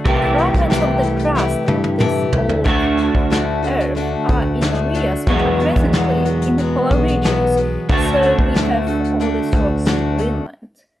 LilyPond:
<<
  \new Staff \with { instrumentName = "Steel-string acoustic guitar" } { \time 4/4 \key d \mixolydian \tempo 4 = 92 <c e a e' g'>8 <a e' g'>8 <c e a e' g'>8 <a e' g'>8 <e a e' g'>8 <a e' g'>8 <c e a e' g'>8 <a e' g'>8 | <d a d' fis'>8 <a d' fis'>8 <d a d' fis'>8 <a d' fis'>8 <d a d' fis'>8 <a d' fis'>8 <d a d' fis'>8 <a d' fis'>8 | <e, b, fis gis b fis'>8 <fis gis b fis'>8 <e, b, fis gis b fis'>8 <fis gis b fis'>8 <fis gis b fis'>8 <fis gis b fis'>8 <e, b, fis gis b fis'>8 <fis gis b fis'>8 | <d a d' fis'>8 <a d' fis'>8 <d a d' fis'>8 <a d' fis'>8 <d a d' fis'>8 <a d' fis'>8 <d a d' fis'>8 <a d' fis'>8 | }
  \new Staff \with { instrumentName = "Clean electric guitar" } { \time 4/4 \key d \mixolydian <c e a e' g'>1 | <d a d' fis'>1 | <e, b, fis gis b fis'>1 | <d a d' fis'>1 | }
  \new Staff \with { instrumentName = "Picked electric bass" } { \clef bass \time 4/4 \key d \mixolydian c,8. c,4.~ c,16 g,4 c,16 d,16 | d,8. d,4.~ d,16 d,4. | e,8. e,4.~ e,16 b,,4. | d,8. d,4.~ d,16 d,4. | }
  \new DrumStaff \with { instrumentName = "Drums" } \drummode { \time 4/4 <hh bd>8 hh16 <hh bd>16 <hh sn>8 hh16 hh16 sn8 tommh16 tommh16 toml8 tomfh16 tomfh16 | <hh bd>8 hh16 bd16 <hh sn>8 hh16 hh16 hh8 <hh bd>8 <hh sn>8 hh8 | <hh bd>8 hh16 <hh bd>16 <hh sn>8 hh16 hh16 hh8 <hh bd>16 hh16 <hh sn>8 hh8 | <hh bd>8 hh16 bd16 <hh sn>8 hh16 hh16 hh8 <hh bd>8 <hh sn>8 hh8 | }
>>